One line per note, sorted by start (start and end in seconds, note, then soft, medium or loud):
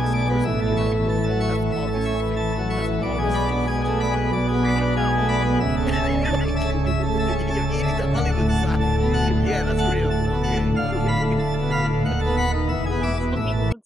0.00 0.42 B1 medium
0.00 0.42 B2 medium
0.00 0.21 A3 medium
0.00 0.12 G#4 medium
0.14 0.27 D5 medium
0.14 0.27 D6 medium
0.25 0.43 G#3 medium
0.29 0.43 B3 medium
0.45 1.70 A1 medium
0.45 1.70 A2 medium
0.45 0.60 E5 medium
0.61 0.76 A4 medium
0.67 0.86 E3 medium
0.77 0.91 E5 medium
0.77 0.91 C#6 medium
0.93 1.07 E3 medium
1.09 1.28 E3 medium
1.09 1.24 A5 medium
1.24 1.39 A4 medium
1.30 1.49 F#3 medium
1.40 1.55 E5 medium
1.40 1.55 C#6 medium
1.51 1.54 E3 medium
1.56 1.72 E3 medium
1.72 2.98 A1 medium
1.72 2.98 A2 medium
1.72 1.87 E5 medium
1.88 2.04 A4 medium
1.94 2.14 C#4 medium
2.05 2.20 E5 medium
2.05 2.19 C#6 medium
2.21 2.34 E3 medium
2.36 2.57 E3 medium
2.36 2.52 A5 medium
2.53 2.68 A4 medium
2.59 2.78 F#3 medium
2.70 2.84 E5 medium
2.70 2.84 C#6 medium
2.81 2.84 E3 medium
2.86 3.00 E3 medium
3.03 4.31 B1 loud
3.03 4.31 B2 loud
3.03 3.17 D5 medium
3.19 3.33 G#4 medium
3.24 3.43 G#3 medium
3.35 3.49 D5 medium
3.35 3.49 B5 loud
3.45 3.65 D4 medium
3.51 3.66 B3 medium
3.67 3.87 G#3 medium
3.67 3.82 G#5 loud
3.84 3.98 G#4 medium
3.89 4.07 A3 medium
4.00 4.13 D5 medium
4.00 4.14 B5 medium
4.11 4.30 G#3 medium
4.16 4.30 B3 medium
4.33 5.57 B1 medium
4.33 5.57 B2 medium
4.33 4.47 D5 medium
4.48 4.62 G#4 medium
4.54 4.73 B3 medium
4.64 4.78 D5 medium
4.64 4.78 B5 medium
4.75 4.94 D4 medium
4.80 4.94 B3 medium
4.97 5.15 G#3 medium
4.97 5.11 G#5 medium
5.12 5.26 G#4 medium
5.17 5.35 A3 medium
5.29 5.42 D5 medium
5.29 5.42 B5 medium
5.39 5.57 G#3 medium
5.45 5.58 B3 medium
5.60 6.85 C#1 loud
5.60 6.85 C#2 loud
5.60 5.74 E5 loud
5.77 5.91 A4 medium
5.82 6.01 C#3 medium
5.93 6.06 E5 medium
5.93 6.06 A5 loud
6.03 6.22 C#4 medium
6.09 6.22 C#3 medium
6.25 6.43 C#3 medium
6.25 6.39 A5 loud
6.40 6.54 A4 medium
6.45 6.63 D3 medium
6.56 6.69 E5 medium
6.56 6.70 A5 medium
6.66 6.69 C#3 medium
6.71 6.86 C#3 medium
6.86 8.12 C#1 loud
6.86 8.12 C#2 medium
6.86 7.01 E5 loud
7.03 7.17 A4 medium
7.07 7.27 A3 medium
7.19 7.33 E5 medium
7.19 7.33 A5 loud
7.29 7.49 C#4 medium
7.34 7.48 C#3 medium
7.50 7.70 C#3 medium
7.50 7.65 A5 medium
7.66 7.81 A4 medium
7.72 7.91 D3 medium
7.83 7.97 E5 medium
7.83 7.97 A5 medium
7.94 7.97 C#3 medium
7.99 8.13 C#3 medium
8.15 9.44 D1 loud
8.15 9.44 D2 loud
8.15 8.30 F#5 loud
8.32 8.46 A4 medium
8.37 8.56 A2 medium
8.49 8.62 F#5 medium
8.49 8.63 A5 loud
8.65 8.79 A2 medium
8.81 9.00 A2 medium
8.81 8.95 A5 loud
8.97 9.11 A4 medium
9.03 9.21 B2 medium
9.13 9.27 F#5 medium
9.13 9.27 A5 medium
9.24 9.28 A2 medium
9.30 9.44 A2 medium
9.46 10.71 D1 medium
9.46 10.71 D2 medium
9.46 9.60 F#5 loud
9.63 9.86 A3 medium
9.63 9.77 A4 medium
9.78 9.92 F#5 medium
9.78 9.92 A5 medium
9.94 10.08 A2 medium
10.10 10.30 A2 medium
10.10 10.25 A5 medium
10.27 10.41 A4 medium
10.33 10.50 B2 medium
10.43 10.57 F#5 medium
10.43 10.57 A5 medium
10.55 10.58 A2 medium
10.60 10.73 A2 medium
10.76 12.01 D1 loud
10.76 12.01 D2 loud
10.76 10.90 F5 medium
10.92 11.06 A4 medium
10.98 11.16 A2 medium
11.08 11.21 F5 medium
11.08 11.21 B5 loud
11.23 11.37 A2 medium
11.39 11.58 A2 medium
11.39 11.54 A5 medium
11.56 11.70 A4 medium
11.62 11.80 B2 medium
11.71 11.86 F5 medium
11.71 11.85 B5 medium
11.84 11.87 A2 medium
11.89 12.02 A2 medium
12.05 12.68 D#1 loud
12.05 12.68 D#2 loud
12.05 12.19 F#5 medium
12.21 12.35 A4 medium
12.26 12.46 B3 medium
12.37 12.51 F#5 medium
12.37 12.51 B5 loud
12.53 12.67 D#3 medium
12.69 13.34 E1 medium
12.69 13.34 E2 medium
12.69 12.84 E5 medium
12.86 13.01 G#4 medium
12.92 13.11 B3 medium
13.03 13.17 E5 medium
13.03 13.17 D6 loud
13.20 13.34 B2 medium
13.37 13.72 A1 medium
13.37 13.72 A2 loud
13.37 13.51 E5 medium
13.53 13.68 A4 medium
13.60 13.72 E3 medium